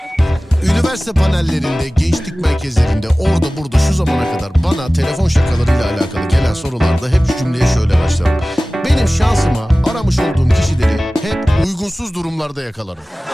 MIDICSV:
0, 0, Header, 1, 7, 480
1, 0, Start_track
1, 0, Tempo, 645161
1, 138, Time_signature, 4, 2, 24, 8
1, 8662, End_track
2, 0, Start_track
2, 0, Title_t, "Clean electric guitar"
2, 0, Program_c, 0, 27
2, 141, Note_on_c, 0, 62, 63
2, 148, Note_on_c, 0, 67, 71
2, 153, Note_on_c, 0, 71, 69
2, 155, Note_on_c, 0, 76, 68
2, 234, Note_off_c, 0, 62, 0
2, 238, Note_off_c, 0, 67, 0
2, 240, Note_off_c, 0, 71, 0
2, 241, Note_off_c, 0, 76, 0
2, 508, Note_on_c, 0, 76, 59
2, 516, Note_on_c, 0, 71, 47
2, 517, Note_on_c, 0, 67, 50
2, 520, Note_on_c, 0, 62, 45
2, 578, Note_off_c, 0, 76, 0
2, 582, Note_off_c, 0, 67, 0
2, 582, Note_off_c, 0, 71, 0
2, 584, Note_off_c, 0, 62, 0
2, 868, Note_on_c, 0, 62, 77
2, 874, Note_on_c, 0, 67, 80
2, 879, Note_on_c, 0, 71, 88
2, 882, Note_on_c, 0, 76, 82
2, 959, Note_off_c, 0, 62, 0
2, 962, Note_off_c, 0, 67, 0
2, 964, Note_off_c, 0, 71, 0
2, 966, Note_off_c, 0, 76, 0
2, 1221, Note_on_c, 0, 76, 67
2, 1226, Note_on_c, 0, 71, 59
2, 1231, Note_on_c, 0, 62, 55
2, 1231, Note_on_c, 0, 67, 59
2, 1337, Note_off_c, 0, 62, 0
2, 1343, Note_off_c, 0, 67, 0
2, 1343, Note_off_c, 0, 71, 0
2, 1345, Note_off_c, 0, 76, 0
2, 1819, Note_on_c, 0, 62, 50
2, 1824, Note_on_c, 0, 67, 59
2, 1828, Note_on_c, 0, 71, 64
2, 1831, Note_on_c, 0, 76, 54
2, 1896, Note_off_c, 0, 62, 0
2, 1898, Note_off_c, 0, 67, 0
2, 1900, Note_off_c, 0, 71, 0
2, 1902, Note_off_c, 0, 76, 0
2, 2056, Note_on_c, 0, 62, 73
2, 2060, Note_on_c, 0, 67, 71
2, 2065, Note_on_c, 0, 71, 80
2, 2067, Note_on_c, 0, 76, 74
2, 2174, Note_off_c, 0, 76, 0
2, 2179, Note_off_c, 0, 71, 0
2, 2183, Note_off_c, 0, 67, 0
2, 2210, Note_off_c, 0, 62, 0
2, 2417, Note_on_c, 0, 76, 58
2, 2421, Note_on_c, 0, 67, 50
2, 2421, Note_on_c, 0, 71, 62
2, 2428, Note_on_c, 0, 62, 51
2, 2495, Note_off_c, 0, 76, 0
2, 2497, Note_off_c, 0, 67, 0
2, 2497, Note_off_c, 0, 71, 0
2, 2501, Note_off_c, 0, 62, 0
2, 2781, Note_on_c, 0, 62, 85
2, 2784, Note_on_c, 0, 67, 91
2, 2789, Note_on_c, 0, 71, 85
2, 2794, Note_on_c, 0, 76, 101
2, 2878, Note_off_c, 0, 62, 0
2, 2880, Note_off_c, 0, 67, 0
2, 2882, Note_off_c, 0, 71, 0
2, 2885, Note_off_c, 0, 76, 0
2, 3029, Note_on_c, 0, 62, 84
2, 3031, Note_on_c, 0, 67, 80
2, 3035, Note_on_c, 0, 71, 90
2, 3038, Note_on_c, 0, 78, 82
2, 3249, Note_off_c, 0, 62, 0
2, 3250, Note_off_c, 0, 67, 0
2, 3252, Note_off_c, 0, 71, 0
2, 3254, Note_off_c, 0, 78, 0
2, 3737, Note_on_c, 0, 62, 54
2, 3741, Note_on_c, 0, 67, 63
2, 3748, Note_on_c, 0, 71, 68
2, 3750, Note_on_c, 0, 76, 72
2, 3816, Note_off_c, 0, 62, 0
2, 3818, Note_off_c, 0, 67, 0
2, 3822, Note_off_c, 0, 71, 0
2, 3823, Note_off_c, 0, 76, 0
2, 3984, Note_on_c, 0, 62, 79
2, 3987, Note_on_c, 0, 67, 85
2, 3991, Note_on_c, 0, 71, 87
2, 3993, Note_on_c, 0, 76, 103
2, 4080, Note_off_c, 0, 62, 0
2, 4082, Note_off_c, 0, 67, 0
2, 4084, Note_off_c, 0, 71, 0
2, 4085, Note_off_c, 0, 76, 0
2, 4337, Note_on_c, 0, 76, 63
2, 4342, Note_on_c, 0, 71, 55
2, 4346, Note_on_c, 0, 67, 53
2, 4351, Note_on_c, 0, 62, 52
2, 4416, Note_off_c, 0, 76, 0
2, 4418, Note_off_c, 0, 71, 0
2, 4421, Note_off_c, 0, 67, 0
2, 4423, Note_off_c, 0, 62, 0
2, 4701, Note_on_c, 0, 62, 84
2, 4706, Note_on_c, 0, 67, 86
2, 4710, Note_on_c, 0, 76, 98
2, 4711, Note_on_c, 0, 71, 97
2, 4798, Note_off_c, 0, 62, 0
2, 4801, Note_off_c, 0, 67, 0
2, 4803, Note_off_c, 0, 71, 0
2, 4803, Note_off_c, 0, 76, 0
2, 5065, Note_on_c, 0, 76, 81
2, 5070, Note_on_c, 0, 71, 73
2, 5075, Note_on_c, 0, 67, 73
2, 5076, Note_on_c, 0, 62, 57
2, 5160, Note_off_c, 0, 76, 0
2, 5162, Note_off_c, 0, 71, 0
2, 5165, Note_off_c, 0, 62, 0
2, 5165, Note_off_c, 0, 67, 0
2, 5666, Note_on_c, 0, 62, 54
2, 5669, Note_on_c, 0, 67, 60
2, 5673, Note_on_c, 0, 71, 67
2, 5678, Note_on_c, 0, 76, 70
2, 5739, Note_off_c, 0, 62, 0
2, 5741, Note_off_c, 0, 67, 0
2, 5743, Note_off_c, 0, 71, 0
2, 5746, Note_off_c, 0, 76, 0
2, 5896, Note_on_c, 0, 62, 85
2, 5901, Note_on_c, 0, 67, 83
2, 5904, Note_on_c, 0, 71, 85
2, 5909, Note_on_c, 0, 76, 97
2, 6014, Note_off_c, 0, 76, 0
2, 6018, Note_off_c, 0, 71, 0
2, 6023, Note_off_c, 0, 67, 0
2, 6049, Note_off_c, 0, 62, 0
2, 6260, Note_on_c, 0, 76, 57
2, 6267, Note_on_c, 0, 71, 62
2, 6273, Note_on_c, 0, 67, 55
2, 6275, Note_on_c, 0, 62, 55
2, 6336, Note_off_c, 0, 76, 0
2, 6339, Note_off_c, 0, 71, 0
2, 6342, Note_off_c, 0, 67, 0
2, 6343, Note_off_c, 0, 62, 0
2, 6620, Note_on_c, 0, 62, 81
2, 6623, Note_on_c, 0, 67, 88
2, 6627, Note_on_c, 0, 71, 81
2, 6629, Note_on_c, 0, 76, 81
2, 6716, Note_off_c, 0, 62, 0
2, 6717, Note_off_c, 0, 67, 0
2, 6719, Note_off_c, 0, 71, 0
2, 6720, Note_off_c, 0, 76, 0
2, 6854, Note_on_c, 0, 62, 78
2, 6856, Note_on_c, 0, 67, 86
2, 6859, Note_on_c, 0, 71, 84
2, 6864, Note_on_c, 0, 78, 90
2, 7078, Note_off_c, 0, 62, 0
2, 7079, Note_off_c, 0, 67, 0
2, 7081, Note_off_c, 0, 71, 0
2, 7083, Note_off_c, 0, 78, 0
2, 7575, Note_on_c, 0, 62, 63
2, 7578, Note_on_c, 0, 67, 64
2, 7586, Note_on_c, 0, 71, 67
2, 7588, Note_on_c, 0, 76, 65
2, 7651, Note_off_c, 0, 62, 0
2, 7653, Note_off_c, 0, 67, 0
2, 7657, Note_off_c, 0, 71, 0
2, 7657, Note_off_c, 0, 76, 0
2, 7811, Note_on_c, 0, 64, 71
2, 7816, Note_on_c, 0, 69, 87
2, 7820, Note_on_c, 0, 73, 84
2, 7822, Note_on_c, 0, 76, 98
2, 7909, Note_off_c, 0, 64, 0
2, 7911, Note_off_c, 0, 69, 0
2, 7914, Note_off_c, 0, 73, 0
2, 7915, Note_off_c, 0, 76, 0
2, 8174, Note_on_c, 0, 76, 64
2, 8177, Note_on_c, 0, 73, 59
2, 8178, Note_on_c, 0, 69, 56
2, 8183, Note_on_c, 0, 64, 52
2, 8249, Note_off_c, 0, 76, 0
2, 8251, Note_off_c, 0, 69, 0
2, 8251, Note_off_c, 0, 73, 0
2, 8254, Note_off_c, 0, 64, 0
2, 8536, Note_on_c, 0, 64, 83
2, 8539, Note_on_c, 0, 69, 72
2, 8543, Note_on_c, 0, 73, 96
2, 8549, Note_on_c, 0, 76, 81
2, 8649, Note_off_c, 0, 76, 0
2, 8654, Note_off_c, 0, 73, 0
2, 8658, Note_off_c, 0, 69, 0
2, 8662, Note_off_c, 0, 64, 0
2, 8662, End_track
3, 0, Start_track
3, 0, Title_t, "Clav"
3, 0, Program_c, 1, 7
3, 3990, Note_on_c, 1, 52, 53
3, 4086, Note_off_c, 1, 52, 0
3, 4225, Note_on_c, 1, 55, 92
3, 4227, Note_on_c, 1, 62, 75
3, 4230, Note_on_c, 1, 66, 92
3, 4323, Note_off_c, 1, 55, 0
3, 4325, Note_off_c, 1, 62, 0
3, 4326, Note_off_c, 1, 66, 0
3, 4347, Note_on_c, 1, 66, 43
3, 4348, Note_on_c, 1, 62, 40
3, 4396, Note_off_c, 1, 62, 0
3, 4396, Note_off_c, 1, 66, 0
3, 4585, Note_on_c, 1, 55, 75
3, 4587, Note_on_c, 1, 62, 67
3, 4589, Note_on_c, 1, 66, 89
3, 4683, Note_off_c, 1, 55, 0
3, 4684, Note_off_c, 1, 62, 0
3, 4685, Note_off_c, 1, 66, 0
3, 4825, Note_on_c, 1, 52, 54
3, 4923, Note_off_c, 1, 52, 0
3, 5061, Note_on_c, 1, 55, 72
3, 5062, Note_on_c, 1, 62, 62
3, 5064, Note_on_c, 1, 66, 80
3, 5161, Note_off_c, 1, 55, 0
3, 5162, Note_off_c, 1, 62, 0
3, 5162, Note_off_c, 1, 66, 0
3, 5302, Note_on_c, 1, 52, 57
3, 5401, Note_off_c, 1, 52, 0
3, 5420, Note_on_c, 1, 62, 69
3, 5425, Note_on_c, 1, 66, 71
3, 5520, Note_off_c, 1, 62, 0
3, 5522, Note_off_c, 1, 66, 0
3, 5542, Note_on_c, 1, 52, 54
3, 5641, Note_off_c, 1, 52, 0
3, 5658, Note_on_c, 1, 62, 71
3, 5663, Note_on_c, 1, 66, 82
3, 5759, Note_off_c, 1, 62, 0
3, 5761, Note_off_c, 1, 66, 0
3, 5902, Note_on_c, 1, 52, 56
3, 6001, Note_off_c, 1, 52, 0
3, 6138, Note_on_c, 1, 55, 82
3, 6142, Note_on_c, 1, 62, 81
3, 6143, Note_on_c, 1, 66, 106
3, 6238, Note_off_c, 1, 55, 0
3, 6240, Note_off_c, 1, 62, 0
3, 6241, Note_off_c, 1, 66, 0
3, 6263, Note_on_c, 1, 66, 46
3, 6264, Note_on_c, 1, 62, 37
3, 6312, Note_off_c, 1, 62, 0
3, 6312, Note_off_c, 1, 66, 0
3, 6498, Note_on_c, 1, 55, 70
3, 6501, Note_on_c, 1, 62, 68
3, 6503, Note_on_c, 1, 66, 74
3, 6597, Note_off_c, 1, 55, 0
3, 6599, Note_off_c, 1, 62, 0
3, 6600, Note_off_c, 1, 66, 0
3, 6738, Note_on_c, 1, 52, 58
3, 6837, Note_off_c, 1, 52, 0
3, 6974, Note_on_c, 1, 55, 79
3, 6977, Note_on_c, 1, 62, 60
3, 6979, Note_on_c, 1, 66, 85
3, 7075, Note_off_c, 1, 55, 0
3, 7076, Note_off_c, 1, 62, 0
3, 7077, Note_off_c, 1, 66, 0
3, 7219, Note_on_c, 1, 52, 59
3, 7317, Note_off_c, 1, 52, 0
3, 7339, Note_on_c, 1, 52, 68
3, 7437, Note_off_c, 1, 52, 0
3, 7573, Note_on_c, 1, 55, 81
3, 7575, Note_on_c, 1, 62, 76
3, 7577, Note_on_c, 1, 66, 93
3, 7673, Note_off_c, 1, 55, 0
3, 7674, Note_off_c, 1, 62, 0
3, 7675, Note_off_c, 1, 66, 0
3, 7696, Note_on_c, 1, 66, 43
3, 7697, Note_on_c, 1, 62, 40
3, 7746, Note_off_c, 1, 62, 0
3, 7746, Note_off_c, 1, 66, 0
3, 7817, Note_on_c, 1, 54, 52
3, 7915, Note_off_c, 1, 54, 0
3, 8053, Note_on_c, 1, 57, 86
3, 8055, Note_on_c, 1, 61, 80
3, 8056, Note_on_c, 1, 64, 98
3, 8152, Note_off_c, 1, 57, 0
3, 8153, Note_off_c, 1, 61, 0
3, 8154, Note_off_c, 1, 64, 0
3, 8176, Note_on_c, 1, 61, 37
3, 8177, Note_on_c, 1, 64, 43
3, 8225, Note_off_c, 1, 61, 0
3, 8225, Note_off_c, 1, 64, 0
3, 8411, Note_on_c, 1, 57, 75
3, 8414, Note_on_c, 1, 61, 64
3, 8416, Note_on_c, 1, 64, 81
3, 8511, Note_off_c, 1, 57, 0
3, 8512, Note_off_c, 1, 61, 0
3, 8513, Note_off_c, 1, 64, 0
3, 8662, End_track
4, 0, Start_track
4, 0, Title_t, "Fingered electric bass"
4, 0, Program_c, 2, 33
4, 141, Note_on_c, 2, 28, 96
4, 244, Note_off_c, 2, 28, 0
4, 503, Note_on_c, 2, 40, 92
4, 605, Note_off_c, 2, 40, 0
4, 863, Note_on_c, 2, 38, 73
4, 1104, Note_off_c, 2, 38, 0
4, 1104, Note_on_c, 2, 40, 90
4, 1207, Note_off_c, 2, 40, 0
4, 1466, Note_on_c, 2, 40, 91
4, 1569, Note_off_c, 2, 40, 0
4, 2067, Note_on_c, 2, 28, 90
4, 2170, Note_off_c, 2, 28, 0
4, 2429, Note_on_c, 2, 40, 83
4, 2531, Note_off_c, 2, 40, 0
4, 2788, Note_on_c, 2, 38, 82
4, 3029, Note_off_c, 2, 38, 0
4, 3029, Note_on_c, 2, 40, 98
4, 3132, Note_off_c, 2, 40, 0
4, 3389, Note_on_c, 2, 40, 74
4, 3492, Note_off_c, 2, 40, 0
4, 3633, Note_on_c, 2, 40, 80
4, 3734, Note_off_c, 2, 40, 0
4, 3870, Note_on_c, 2, 27, 83
4, 3973, Note_off_c, 2, 27, 0
4, 3989, Note_on_c, 2, 28, 103
4, 4196, Note_off_c, 2, 28, 0
4, 4709, Note_on_c, 2, 28, 88
4, 4812, Note_off_c, 2, 28, 0
4, 5066, Note_on_c, 2, 40, 101
4, 5170, Note_off_c, 2, 40, 0
4, 5308, Note_on_c, 2, 35, 79
4, 5411, Note_off_c, 2, 35, 0
4, 5663, Note_on_c, 2, 35, 90
4, 5768, Note_off_c, 2, 35, 0
4, 5785, Note_on_c, 2, 27, 81
4, 5888, Note_off_c, 2, 27, 0
4, 5904, Note_on_c, 2, 28, 110
4, 6111, Note_off_c, 2, 28, 0
4, 6622, Note_on_c, 2, 28, 90
4, 6829, Note_off_c, 2, 28, 0
4, 6862, Note_on_c, 2, 31, 91
4, 7069, Note_off_c, 2, 31, 0
4, 7220, Note_on_c, 2, 35, 87
4, 7324, Note_off_c, 2, 35, 0
4, 7464, Note_on_c, 2, 35, 90
4, 7566, Note_off_c, 2, 35, 0
4, 7701, Note_on_c, 2, 29, 84
4, 7818, Note_off_c, 2, 29, 0
4, 7818, Note_on_c, 2, 30, 100
4, 8025, Note_off_c, 2, 30, 0
4, 8536, Note_on_c, 2, 30, 88
4, 8640, Note_off_c, 2, 30, 0
4, 8662, End_track
5, 0, Start_track
5, 0, Title_t, "Muted clean electric guitar strokes"
5, 264, Note_on_c, 9, 29, 48
5, 339, Note_off_c, 9, 29, 0
5, 394, Note_on_c, 9, 29, 30
5, 468, Note_off_c, 9, 29, 0
5, 750, Note_on_c, 9, 29, 44
5, 825, Note_off_c, 9, 29, 0
5, 986, Note_on_c, 9, 29, 48
5, 1060, Note_off_c, 9, 29, 0
5, 1103, Note_on_c, 9, 29, 33
5, 1178, Note_off_c, 9, 29, 0
5, 1346, Note_on_c, 9, 29, 36
5, 1420, Note_off_c, 9, 29, 0
5, 1460, Note_on_c, 9, 29, 42
5, 1535, Note_off_c, 9, 29, 0
5, 1579, Note_on_c, 9, 29, 44
5, 1654, Note_off_c, 9, 29, 0
5, 1943, Note_on_c, 9, 29, 47
5, 2017, Note_off_c, 9, 29, 0
5, 2183, Note_on_c, 9, 29, 31
5, 2257, Note_off_c, 9, 29, 0
5, 2301, Note_on_c, 9, 29, 37
5, 2375, Note_off_c, 9, 29, 0
5, 2661, Note_on_c, 9, 29, 43
5, 2736, Note_off_c, 9, 29, 0
5, 2915, Note_on_c, 9, 29, 32
5, 2989, Note_off_c, 9, 29, 0
5, 3261, Note_on_c, 9, 29, 43
5, 3335, Note_off_c, 9, 29, 0
5, 3384, Note_on_c, 9, 29, 52
5, 3458, Note_off_c, 9, 29, 0
5, 3501, Note_on_c, 9, 29, 38
5, 3575, Note_off_c, 9, 29, 0
5, 3864, Note_on_c, 9, 29, 39
5, 3938, Note_off_c, 9, 29, 0
5, 4100, Note_on_c, 9, 29, 40
5, 4174, Note_off_c, 9, 29, 0
5, 4222, Note_on_c, 9, 29, 34
5, 4297, Note_off_c, 9, 29, 0
5, 4578, Note_on_c, 9, 29, 42
5, 4652, Note_off_c, 9, 29, 0
5, 4826, Note_on_c, 9, 29, 51
5, 4901, Note_off_c, 9, 29, 0
5, 4949, Note_on_c, 9, 29, 41
5, 5023, Note_off_c, 9, 29, 0
5, 5187, Note_on_c, 9, 29, 38
5, 5261, Note_off_c, 9, 29, 0
5, 5312, Note_on_c, 9, 29, 47
5, 5386, Note_off_c, 9, 29, 0
5, 5428, Note_on_c, 9, 29, 41
5, 5502, Note_off_c, 9, 29, 0
5, 5778, Note_on_c, 9, 29, 41
5, 5853, Note_off_c, 9, 29, 0
5, 6023, Note_on_c, 9, 29, 36
5, 6098, Note_off_c, 9, 29, 0
5, 6140, Note_on_c, 9, 29, 31
5, 6214, Note_off_c, 9, 29, 0
5, 6501, Note_on_c, 9, 29, 45
5, 6575, Note_off_c, 9, 29, 0
5, 6740, Note_on_c, 9, 29, 46
5, 6814, Note_off_c, 9, 29, 0
5, 7099, Note_on_c, 9, 29, 39
5, 7174, Note_off_c, 9, 29, 0
5, 7214, Note_on_c, 9, 29, 43
5, 7288, Note_off_c, 9, 29, 0
5, 7338, Note_on_c, 9, 29, 44
5, 7413, Note_off_c, 9, 29, 0
5, 7695, Note_on_c, 9, 29, 39
5, 7769, Note_off_c, 9, 29, 0
5, 7933, Note_on_c, 9, 29, 38
5, 8007, Note_off_c, 9, 29, 0
5, 8046, Note_on_c, 9, 29, 31
5, 8120, Note_off_c, 9, 29, 0
5, 8418, Note_on_c, 9, 29, 53
5, 8493, Note_off_c, 9, 29, 0
5, 8662, End_track
6, 0, Start_track
6, 0, Title_t, "Muted fingered electric bass strokes"
6, 382, Note_on_c, 9, 29, 46
6, 457, Note_off_c, 9, 29, 0
6, 1343, Note_on_c, 9, 29, 47
6, 1418, Note_off_c, 9, 29, 0
6, 2308, Note_on_c, 9, 29, 42
6, 2382, Note_off_c, 9, 29, 0
6, 3274, Note_on_c, 9, 29, 46
6, 3348, Note_off_c, 9, 29, 0
6, 4349, Note_on_c, 9, 29, 51
6, 4424, Note_off_c, 9, 29, 0
6, 4591, Note_on_c, 9, 29, 40
6, 4665, Note_off_c, 9, 29, 0
6, 4948, Note_on_c, 9, 29, 50
6, 5023, Note_off_c, 9, 29, 0
6, 6264, Note_on_c, 9, 29, 46
6, 6339, Note_off_c, 9, 29, 0
6, 8180, Note_on_c, 9, 29, 52
6, 8254, Note_off_c, 9, 29, 0
6, 8419, Note_on_c, 9, 29, 47
6, 8494, Note_off_c, 9, 29, 0
6, 8662, End_track
7, 0, Start_track
7, 0, Title_t, "Drums"
7, 138, Note_on_c, 9, 42, 71
7, 139, Note_on_c, 9, 36, 98
7, 212, Note_off_c, 9, 42, 0
7, 214, Note_off_c, 9, 36, 0
7, 379, Note_on_c, 9, 42, 66
7, 382, Note_on_c, 9, 36, 88
7, 453, Note_off_c, 9, 42, 0
7, 456, Note_off_c, 9, 36, 0
7, 625, Note_on_c, 9, 38, 107
7, 625, Note_on_c, 9, 42, 95
7, 699, Note_off_c, 9, 42, 0
7, 700, Note_off_c, 9, 38, 0
7, 862, Note_on_c, 9, 36, 81
7, 863, Note_on_c, 9, 42, 58
7, 937, Note_off_c, 9, 36, 0
7, 937, Note_off_c, 9, 42, 0
7, 1103, Note_on_c, 9, 42, 77
7, 1177, Note_off_c, 9, 42, 0
7, 1230, Note_on_c, 9, 38, 40
7, 1304, Note_off_c, 9, 38, 0
7, 1346, Note_on_c, 9, 42, 72
7, 1420, Note_off_c, 9, 42, 0
7, 1465, Note_on_c, 9, 36, 68
7, 1469, Note_on_c, 9, 38, 28
7, 1539, Note_off_c, 9, 36, 0
7, 1543, Note_off_c, 9, 38, 0
7, 1581, Note_on_c, 9, 42, 104
7, 1585, Note_on_c, 9, 38, 119
7, 1656, Note_off_c, 9, 42, 0
7, 1660, Note_off_c, 9, 38, 0
7, 1825, Note_on_c, 9, 36, 73
7, 1826, Note_on_c, 9, 42, 60
7, 1900, Note_off_c, 9, 36, 0
7, 1901, Note_off_c, 9, 42, 0
7, 2062, Note_on_c, 9, 42, 68
7, 2065, Note_on_c, 9, 36, 100
7, 2137, Note_off_c, 9, 42, 0
7, 2139, Note_off_c, 9, 36, 0
7, 2303, Note_on_c, 9, 42, 76
7, 2307, Note_on_c, 9, 36, 91
7, 2377, Note_off_c, 9, 42, 0
7, 2381, Note_off_c, 9, 36, 0
7, 2546, Note_on_c, 9, 42, 87
7, 2547, Note_on_c, 9, 38, 111
7, 2621, Note_off_c, 9, 38, 0
7, 2621, Note_off_c, 9, 42, 0
7, 2783, Note_on_c, 9, 42, 59
7, 2786, Note_on_c, 9, 36, 75
7, 2857, Note_off_c, 9, 42, 0
7, 2860, Note_off_c, 9, 36, 0
7, 3021, Note_on_c, 9, 42, 74
7, 3096, Note_off_c, 9, 42, 0
7, 3148, Note_on_c, 9, 38, 39
7, 3222, Note_off_c, 9, 38, 0
7, 3266, Note_on_c, 9, 42, 71
7, 3340, Note_off_c, 9, 42, 0
7, 3388, Note_on_c, 9, 36, 74
7, 3390, Note_on_c, 9, 38, 27
7, 3462, Note_off_c, 9, 36, 0
7, 3464, Note_off_c, 9, 38, 0
7, 3505, Note_on_c, 9, 42, 115
7, 3509, Note_on_c, 9, 38, 119
7, 3579, Note_off_c, 9, 42, 0
7, 3583, Note_off_c, 9, 38, 0
7, 3747, Note_on_c, 9, 42, 61
7, 3822, Note_off_c, 9, 42, 0
7, 3987, Note_on_c, 9, 36, 113
7, 3988, Note_on_c, 9, 49, 79
7, 4062, Note_off_c, 9, 36, 0
7, 4062, Note_off_c, 9, 49, 0
7, 4112, Note_on_c, 9, 38, 34
7, 4187, Note_off_c, 9, 38, 0
7, 4227, Note_on_c, 9, 42, 67
7, 4229, Note_on_c, 9, 36, 91
7, 4301, Note_off_c, 9, 42, 0
7, 4303, Note_off_c, 9, 36, 0
7, 4468, Note_on_c, 9, 42, 97
7, 4469, Note_on_c, 9, 38, 121
7, 4543, Note_off_c, 9, 38, 0
7, 4543, Note_off_c, 9, 42, 0
7, 4707, Note_on_c, 9, 36, 88
7, 4707, Note_on_c, 9, 42, 67
7, 4781, Note_off_c, 9, 36, 0
7, 4782, Note_off_c, 9, 42, 0
7, 4947, Note_on_c, 9, 42, 75
7, 5021, Note_off_c, 9, 42, 0
7, 5074, Note_on_c, 9, 38, 39
7, 5149, Note_off_c, 9, 38, 0
7, 5190, Note_on_c, 9, 42, 75
7, 5264, Note_off_c, 9, 42, 0
7, 5307, Note_on_c, 9, 36, 81
7, 5311, Note_on_c, 9, 38, 31
7, 5381, Note_off_c, 9, 36, 0
7, 5386, Note_off_c, 9, 38, 0
7, 5424, Note_on_c, 9, 42, 117
7, 5428, Note_on_c, 9, 38, 117
7, 5498, Note_off_c, 9, 42, 0
7, 5503, Note_off_c, 9, 38, 0
7, 5665, Note_on_c, 9, 42, 59
7, 5739, Note_off_c, 9, 42, 0
7, 5903, Note_on_c, 9, 36, 117
7, 5903, Note_on_c, 9, 42, 74
7, 5978, Note_off_c, 9, 36, 0
7, 5978, Note_off_c, 9, 42, 0
7, 6027, Note_on_c, 9, 38, 33
7, 6101, Note_off_c, 9, 38, 0
7, 6142, Note_on_c, 9, 42, 73
7, 6144, Note_on_c, 9, 36, 89
7, 6216, Note_off_c, 9, 42, 0
7, 6218, Note_off_c, 9, 36, 0
7, 6384, Note_on_c, 9, 38, 114
7, 6384, Note_on_c, 9, 42, 102
7, 6458, Note_off_c, 9, 42, 0
7, 6459, Note_off_c, 9, 38, 0
7, 6618, Note_on_c, 9, 42, 63
7, 6620, Note_on_c, 9, 36, 88
7, 6693, Note_off_c, 9, 42, 0
7, 6695, Note_off_c, 9, 36, 0
7, 6859, Note_on_c, 9, 42, 79
7, 6860, Note_on_c, 9, 36, 76
7, 6934, Note_off_c, 9, 42, 0
7, 6935, Note_off_c, 9, 36, 0
7, 6984, Note_on_c, 9, 38, 40
7, 7058, Note_off_c, 9, 38, 0
7, 7103, Note_on_c, 9, 42, 68
7, 7177, Note_off_c, 9, 42, 0
7, 7220, Note_on_c, 9, 36, 86
7, 7224, Note_on_c, 9, 38, 29
7, 7294, Note_off_c, 9, 36, 0
7, 7298, Note_off_c, 9, 38, 0
7, 7335, Note_on_c, 9, 42, 109
7, 7339, Note_on_c, 9, 38, 118
7, 7409, Note_off_c, 9, 42, 0
7, 7413, Note_off_c, 9, 38, 0
7, 7575, Note_on_c, 9, 42, 62
7, 7650, Note_off_c, 9, 42, 0
7, 7815, Note_on_c, 9, 42, 69
7, 7817, Note_on_c, 9, 36, 108
7, 7890, Note_off_c, 9, 42, 0
7, 7891, Note_off_c, 9, 36, 0
7, 7943, Note_on_c, 9, 38, 38
7, 8018, Note_off_c, 9, 38, 0
7, 8057, Note_on_c, 9, 42, 65
7, 8059, Note_on_c, 9, 36, 97
7, 8131, Note_off_c, 9, 42, 0
7, 8133, Note_off_c, 9, 36, 0
7, 8299, Note_on_c, 9, 42, 107
7, 8300, Note_on_c, 9, 38, 119
7, 8374, Note_off_c, 9, 38, 0
7, 8374, Note_off_c, 9, 42, 0
7, 8535, Note_on_c, 9, 42, 71
7, 8536, Note_on_c, 9, 36, 86
7, 8610, Note_off_c, 9, 36, 0
7, 8610, Note_off_c, 9, 42, 0
7, 8662, End_track
0, 0, End_of_file